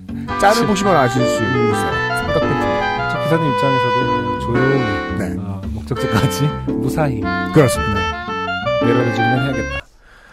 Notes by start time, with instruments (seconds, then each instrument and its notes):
0.08 upright bass F#1
0.28 upright bass G1, horn section B3 F4 G4
0.81 upright bass B1, harmonica G4
1.14 reed electric piano G3 B3 D4 F4 A4
1.19 harmonica D5
1.35 upright bass G1, harmonica A4
1.55 harmonica G#4
1.69 horn section B3 F4 A4, harmonica G4
1.88 upright bass B1, harmonica A4
2.10 harmonica F5
2.22 upright bass F1
2.28 harmonica D5
2.41 upright bass G#1, reed electric piano G#3 B3 D4 F4 A#4, horn section B3 F4 G#4, harmonica A4
2.63 harmonica D5
2.81 harmonica G5
2.95 upright bass B1, harmonica F5
3.16 harmonica D5
3.33 harmonica B4
3.48 upright bass G#1
4.00 upright bass B1, reed electric piano G#3 B3 D4 F4 A#4
4.36 upright bass C#2
4.54 upright bass D2, reed electric piano F#3 C4 D4 E4 A4, horn section C4 D4 F#4
5.09 upright bass F#2
5.63 upright bass D2
5.96 horn section C4 D4 A4
6.15 upright bass F#2
6.49 upright bass C2
6.67 upright bass D2, reed electric piano F#3 C4 D4 E4 A4
7.22 upright bass F#2, harmonica F4
7.58 harmonica D5
7.75 upright bass D2, harmonica A4
7.95 harmonica A4
8.12 harmonica F4
8.27 upright bass F#2, harmonica A4
8.47 harmonica F5
8.62 upright bass B1, harmonica D5
8.81 upright bass A1, reed electric piano G3 B3 C#4 E4 A4, horn section A3 C#4 G4, harmonica A4
9.00 harmonica C5
9.18 harmonica G5
9.34 upright bass C#2, harmonica F5
9.53 harmonica C5
9.70 harmonica C#5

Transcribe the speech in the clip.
짤을 치- 보시면 아실 수 음. 있어요. 삼각 팬티입니다. 그쵸. 기사님 입장에서도 그냥 조용히, 네, 어, 목적지까지 무사히, 그렇습니다. 네. 내려다 주기만 해야겠다.